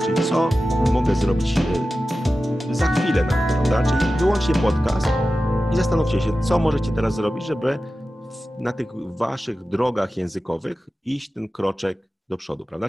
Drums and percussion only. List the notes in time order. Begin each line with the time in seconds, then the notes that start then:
0.00 maracas
0.16 snare, closed hi-hat, maracas
0.34 maracas
0.51 kick, closed hi-hat, triangle
0.70 maracas
0.86 kick, closed hi-hat, maracas
1.05 snare, maracas
1.21 closed hi-hat
1.40 maracas
1.56 snare, closed hi-hat, maracas
1.74 closed hi-hat, maracas
1.91 closed hi-hat
2.08 snare, triangle, maracas
2.25 kick, closed hi-hat, maracas
2.43 maracas
2.60 closed hi-hat
2.79 kick, maracas
2.95 snare, closed hi-hat, maracas
3.14 kick, maracas
3.30 kick, closed hi-hat, triangle
3.49 closed hi-hat, maracas
3.65 closed hi-hat, maracas
3.85 maracas
4.00 snare, closed hi-hat
4.19 closed hi-hat, maracas
4.35 closed hi-hat, maracas
4.54 snare, closed hi-hat, maracas
4.70 closed hi-hat
4.89 closed hi-hat, maracas
5.05 kick, clap